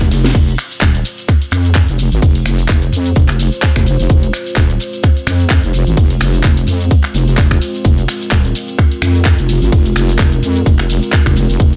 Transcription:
0.01 kick, closed hi-hat, shaker
0.11 F1, snare, closed hi-hat, open hi-hat, ride, shaker
0.24 snare, open hi-hat, shaker
0.35 F1 G#3 C4 F4 C5, kick, closed hi-hat, crash, ride, shaker
0.48 closed hi-hat, shaker
0.58 finger snap, closed hi-hat, open hi-hat, ride, shaker
0.71 open hi-hat, shaker
0.81 D#1, kick, snare, clap, closed hi-hat, ride, shaker
0.95 closed hi-hat, shaker
1.05 closed hi-hat, open hi-hat, ride, shaker
1.18 closed hi-hat, shaker
1.28 finger snap, kick, closed hi-hat, ride, shaker
1.42 closed hi-hat, shaker
1.51 F2, finger snap, closed hi-hat, open hi-hat, ride, shaker
1.65 closed hi-hat, shaker
1.75 kick, snare, clap, closed hi-hat, ride, shaker
1.88 F1, closed hi-hat, shaker
1.98 closed hi-hat, open hi-hat, ride, shaker
2.12 G#1, closed hi-hat, shaker
2.22 F1, kick, closed hi-hat, open hi-hat, ride, shaker
2.35 closed hi-hat, shaker
2.46 F1, finger snap, snare, closed hi-hat, open hi-hat, ride, shaker
2.59 open hi-hat, shaker
2.69 F1, kick, snare, clap, closed hi-hat, ride, shaker
2.82 closed hi-hat, shaker
2.92 F2, closed hi-hat, open hi-hat, ride, shaker
3.06 closed hi-hat, shaker
3.16 F1, kick, closed hi-hat, ride, shaker
3.28 finger snap, clap, closed hi-hat, shaker
3.39 closed hi-hat, open hi-hat, ride, shaker
3.53 closed hi-hat, shaker
3.62 kick, snare, clap, closed hi-hat, ride, shaker
3.76 F1, finger snap, kick, snare, closed hi-hat, shaker
3.86 closed hi-hat, open hi-hat, ride, shaker
3.99 F1, open hi-hat, shaker
4.09 F1, kick, closed hi-hat, ride, shaker
4.23 closed hi-hat, shaker
4.33 finger snap, closed hi-hat, open hi-hat, ride, shaker
4.46 open hi-hat, shaker
4.56 D#1, kick, snare, clap, closed hi-hat, ride, shaker
4.70 closed hi-hat, shaker
4.80 closed hi-hat, open hi-hat, ride, shaker
4.93 closed hi-hat, shaker
5.03 finger snap, kick, closed hi-hat, ride, shaker
5.17 closed hi-hat, shaker
5.27 F2, finger snap, closed hi-hat, open hi-hat, ride, shaker
5.40 closed hi-hat, shaker
5.50 kick, snare, clap, closed hi-hat, ride, shaker
5.64 F1, closed hi-hat, shaker
5.73 closed hi-hat, open hi-hat, ride, shaker
5.87 G#1, closed hi-hat, shaker
5.97 F1, kick, closed hi-hat, open hi-hat, ride, shaker
6.10 closed hi-hat, shaker
6.20 F1, finger snap, snare, closed hi-hat, open hi-hat, ride, shaker
6.34 open hi-hat, shaker
6.44 F1, kick, snare, clap, closed hi-hat, ride, shaker
6.57 closed hi-hat, shaker
6.67 F2, closed hi-hat, open hi-hat, ride, shaker
6.81 closed hi-hat, shaker
6.91 kick, closed hi-hat, ride, shaker
7.03 finger snap, clap, closed hi-hat, shaker
7.14 F1, closed hi-hat, open hi-hat, ride, shaker
7.28 closed hi-hat, shaker
7.37 kick, snare, clap, closed hi-hat, ride, shaker
7.51 finger snap, kick, snare, closed hi-hat, shaker
7.61 closed hi-hat, open hi-hat, ride, shaker
7.75 open hi-hat, shaker
7.84 F1 A#4, kick, closed hi-hat, ride, shaker
7.98 closed hi-hat, shaker
8.08 finger snap, closed hi-hat, open hi-hat, ride, shaker
8.21 open hi-hat, shaker
8.31 D#1, kick, snare, clap, closed hi-hat, ride, shaker
8.45 closed hi-hat, shaker
8.55 closed hi-hat, open hi-hat, ride, shaker
8.68 closed hi-hat, shaker
8.78 finger snap, kick, closed hi-hat, ride, shaker
8.92 closed hi-hat, shaker
9.02 F2, finger snap, closed hi-hat, open hi-hat, ride, shaker
9.15 closed hi-hat, shaker
9.25 kick, snare, clap, closed hi-hat, ride, shaker
9.39 F1, closed hi-hat, shaker
9.49 closed hi-hat, open hi-hat, ride, shaker
9.62 G#1, closed hi-hat, shaker
9.72 F1, kick, closed hi-hat, open hi-hat, ride, shaker
9.86 closed hi-hat, shaker
9.96 F1, finger snap, snare, closed hi-hat, open hi-hat, ride, shaker
10.09 open hi-hat, shaker
10.19 F1, kick, snare, clap, closed hi-hat, ride, shaker
10.32 closed hi-hat, shaker
10.43 F2, closed hi-hat, open hi-hat, ride, shaker
10.56 closed hi-hat, shaker
10.66 F1, kick, closed hi-hat, ride, shaker
10.79 finger snap, clap, closed hi-hat, shaker
10.89 closed hi-hat, open hi-hat, ride, shaker
11.03 closed hi-hat, shaker
11.13 kick, snare, clap, closed hi-hat, ride, shaker
11.25 F1, finger snap, kick, snare, closed hi-hat, shaker
11.36 closed hi-hat, open hi-hat, ride, shaker
11.49 F1, open hi-hat, shaker
11.60 F1, kick, closed hi-hat, ride, shaker
11.73 closed hi-hat

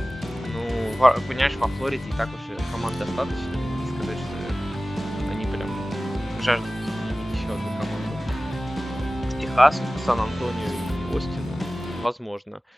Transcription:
Already playing: E2 B2 E3 G5
0.00 E1 E3 G3
0.21 B1 E3 G3 B3, snare, ride
0.45 F1 E3 B5, ride
0.68 G1 G2 D3 G3, kick, ride
0.93 G1 G2 D3, ride
1.16 G1 G2 D3, snare, ride
1.39 F1 G2 D3 G3, kick, ride
1.44 G2
1.63 G1 G2 D3, kick, ride
1.87 G1 G2 D3, ride
2.11 D4 D5, kick, crash
2.58 F1 F2 C3 F3 F4 F5, kick, crash
2.62 F3
2.81 F1 A4 A5, open hi-hat
3.07 F1 F3, snare, open hi-hat
3.29 F1 A3 G4 G5, kick, open hi-hat
3.54 C2 C4 F4 F5, kick, open hi-hat
3.78 D2 F4, open hi-hat
4.02 F1 C4, snare, open hi-hat
4.24 F2 C3 F3, open hi-hat
4.40 snare
4.49 G1 G2 D3 G3 E4 E5, kick, open hi-hat
4.72 G1 D4 D5, open hi-hat
4.96 G1 A3, snare, open hi-hat
5.20 D4 D5, kick, open hi-hat
5.44 G1 G4, kick, open hi-hat
5.68 G1 B4, open hi-hat
5.91 G2 C4 G4 C5, snare, open hi-hat
6.15 A1 A2 E3 A3, kick, open hi-hat
6.29 snare
6.39 A1 A2 E4 E5, open hi-hat
6.64 A1 G4 G5, open hi-hat
6.87 A1 E3, snare, open hi-hat
7.10 A1 A3 F4 F5, kick, open hi-hat
7.34 E2 C4 E4 E5, kick, open hi-hat
7.57 G2 E4, open hi-hat
7.80 A1 A2 E3 A3 C4, snare, open hi-hat
8.04 E3, open hi-hat
8.19 snare
8.26 C2 C3 G3 C4, kick, open hi-hat
8.31 D4 D5
8.52 C2 C4 C5, open hi-hat
8.66 snare
8.76 C2 E3, snare, open hi-hat
8.99 G3 C4 C5, kick, open hi-hat
9.23 C2 C4, kick, open hi-hat
9.47 C2 E4, open hi-hat
9.71 C3 C4, snare
9.83 snare
9.92 C2 C3 E3 G3 C4, snare
10.08 snare
10.17 F1 F2 C3 F3 A4 A5, kick, crash
10.42 F1, open hi-hat
10.65 F1, snare, open hi-hat
10.89 F1 F4 F5, kick, open hi-hat
11.13 C2, kick, open hi-hat
11.36 D2, open hi-hat
11.60 F1 F4 F5, snare, open hi-hat
11.83 F2 C3 F3, open hi-hat

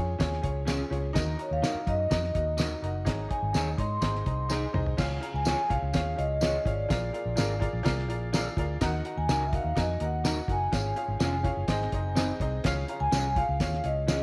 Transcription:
Already playing: F2 C#4 F4 G#4 C#5 G#5
0.19 D#2 C#4 F4 G#4 C#5, kick, snare, closed hi-hat, tambourine
0.33 snare
0.42 C#2 C#4 F4 G#4 C#5, kick, closed hi-hat
0.65 C#4 F4 G#4 C#5, snare, closed hi-hat, tambourine
0.90 C#2 C#4 F4 G#4 C#5, closed hi-hat
1.13 D#2 D#3 D#4 F#4 A#4 D#5, kick, snare, closed hi-hat, tambourine
1.37 D#4 F#4 A#4 D#5, closed hi-hat
1.42 C#5
1.51 D#2 F5
1.62 D#4 F#4 A#4 D#5, snare, closed hi-hat, tambourine
1.74 muted fingered electric bass stroke
1.86 F#2 D#4 F#4 A#4 D#5, kick, closed hi-hat
2.10 F2 D#4 F#4 A#4 D#5, kick, snare, closed hi-hat, tambourine
2.24 snare
2.34 D#2 D#4 F#4 A#4 D#5, kick, closed hi-hat
2.57 D#4 F#4 A#4 D#5, snare, closed hi-hat, tambourine
2.82 F#1 D#4 F#4 A#4 D#5 F#5, closed hi-hat
3.05 G#1 G#2 D#4 G#4 C#5 D#5 A#5, kick, snare, closed hi-hat, tambourine
3.28 D#4 G#4 C#5 D#5 G#5, kick, closed hi-hat
3.42 G#1
3.53 D#2 D#4 G#4 C#5 D#5 A#5, snare, closed hi-hat, tambourine
3.78 G#2 D#4 G#4 C#5 D#5 C6, kick, closed hi-hat
4.01 G#1 G#2 D#4 G#4 C5 D#5, kick, snare, closed hi-hat, tambourine
4.15 snare
4.25 C2 D#4 G#4 C5 D#5, kick, closed hi-hat
4.49 D#4 G#4 C5 D#5, snare, tambourine
4.73 C2 D#4 G#4 C5 D#5, mid tom
4.86 floor tom
4.97 C#2 C#3 C#4 F4 G#4 C#5 F5, kick, snare, crash, tambourine
5.20 C#4 F4 G#4 C#5 F5 A#5, closed hi-hat
5.34 C#2 G#5
5.45 C#4 F4 G#4 C#5 F5, snare, closed hi-hat, tambourine
5.69 C2 C#4 F4 G#4 C#5 F5, kick, closed hi-hat
5.82 C#2
5.93 D#2 C#4 F4 G#4 C#5 F5, kick, snare, closed hi-hat, tambourine
6.16 C#2 C#4 F4 G#4 C#5 D#5 F5, closed hi-hat
6.41 C#4 F4 G#4 C#5 F5, snare, closed hi-hat, tambourine
6.65 G#1 C#4 F4 G#4 C#5 D5 F5, kick, closed hi-hat
6.89 A#1 A#2 F4 G#4 A#4 D5 F5, kick, snare, closed hi-hat, tambourine
7.13 F4 G#4 A#4 D5 F5, closed hi-hat
7.25 A#1
7.36 G#1 D4 F4 G#4 A#4 D5 F5, snare, closed hi-hat, tambourine
7.40 A#4
7.59 F4 G#4 A#4 D5 F5, kick, closed hi-hat
7.73 A#1
7.83 C2 F4 G#4 A#4 D5 F5, kick, snare, closed hi-hat, tambourine
7.99 snare
8.08 A#1 F4 G#4 A#4 D5 F5, closed hi-hat
8.33 D4 F4 G#4 A#4 D5 F5, snare, closed hi-hat, tambourine
8.57 D2 F4 G#4 A#4 D5 F5, kick, closed hi-hat
8.81 D#2 D#3 D#4 F#4 A#4 D#5 F#5, kick, snare, closed hi-hat, tambourine
9.04 D#4 F#4 A#4 D#5 F#5 A#5, closed hi-hat
9.17 D#2 G#5
9.29 C#2 D#4 F#4 A#4 D#5 G#5, snare, closed hi-hat, tambourine
9.46 E5
9.52 D#4 F#4 A#4 D#5 F5 F#5, kick, closed hi-hat
9.64 D#2
9.75 F2 D#4 F#4 A#4 D#5 G#5, kick, snare, closed hi-hat, tambourine
10.00 D#2 D#4 F#4 A#4 D#5 F#5, closed hi-hat
10.05 F#5
10.24 D#4 F#4 A#4 D#5 F#5, snare, closed hi-hat, tambourine
10.48 F#1 D#4 F#4 A#4 D#5 F#5 G#5, kick, closed hi-hat
10.72 G#1 G#2 C#4 F4 G#4 C#5 F5, kick, snare, closed hi-hat, tambourine
10.96 C#4 F4 G#4 C#5 F5, closed hi-hat
11.08 G#1
11.20 F1 C#4 F4 G#4 C#5 F5, snare, closed hi-hat, tambourine
11.43 C#4 F4 G#4 C#5 F5, kick, closed hi-hat
11.57 F#1
11.68 G#1 G#2 C4 D#4 G#4 C5 D#5, kick, snare, closed hi-hat, tambourine
11.81 snare
11.92 F#1 C4 D#4 G#4 C5 D#5, kick, closed hi-hat
12.15 C4 D#4 G#4 C5 D#5, snare, closed hi-hat, tambourine
12.40 C2 C4 D#4 G#4 C5 D#5, kick, closed hi-hat
12.64 C#2 C#3 C#4 F4 G#4 C#5 F5, kick, snare, closed hi-hat, tambourine
12.88 C#4 F4 G#4 C#5 F5 A#5, closed hi-hat
13.00 C#2 G#5
13.12 C2 C#4 F4 G#4 C#5 F5, snare, closed hi-hat, tambourine
13.36 C#4 F4 G#4 C#5 F5, kick, closed hi-hat
13.49 C#2
13.60 D#2 C#4 F4 G#4 C#5 F5, kick, snare, closed hi-hat, tambourine
13.73 snare
13.83 C#2 C#4 F4 G#4 C#5 D#5 F5, closed hi-hat
14.07 C#4 F4 G#4 C#5 F5, snare, closed hi-hat, tambourine

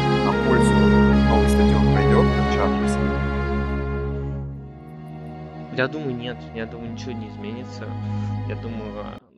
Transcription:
Already playing: C#2 F3 G#3 C4 G#4 G#5
0.32 F3 A#3 A#4 A#5
0.72 G#3
1.11 G#3 C#4 G#4 G#5
1.95 G#3 C#4 F#4 F#5
2.83 F4 F5
4.53 D#2 D#3 A#3 F#4 F5
6.90 G#1 G#2 B3 G#4
7.67 D#5

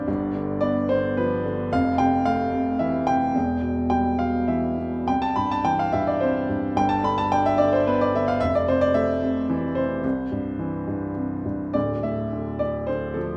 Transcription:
Already playing: G2 D5
0.08 G1 G2
0.35 D3
0.61 B3 D5
0.89 D3 C5
1.17 F3 B4
1.45 D3
1.72 F1 F2 F5
1.98 C3 G5
2.25 A3 F5
2.52 C3
2.79 E3 E5
3.07 C3 G5
3.34 E1 E2
3.62 B2
3.90 G3 G5
4.18 B2 F5
4.48 E3 E5
4.78 B2
5.07 C2 G5
5.22 A5
5.36 G2 B5
5.51 A5
5.65 E3 G5
5.79 F5
5.92 G2 E5
6.07 D5
6.20 C3 C5
6.49 G2
6.76 G1 G2 G5
6.89 A5
7.04 D3 B5
7.18 A5
7.32 D4 G5
7.46 E5
7.58 D3 D5
7.73 C5
7.87 B3 B4
8.01 D5
8.14 D3 E5
8.28 F5
8.41 F1 F2 E5
8.55 D5
8.68 C3 C5
8.81 D5
8.94 A3 E5
9.23 C3
9.50 E3
9.75 C3 C5
10.04 C2
10.32 G2
10.59 E3
10.88 G2
11.16 C3
11.45 G2
11.74 D1 D2 D5
12.03 A2 E5
12.33 D3
12.59 A2 D5
12.87 D3 C5
13.14 F3 A4

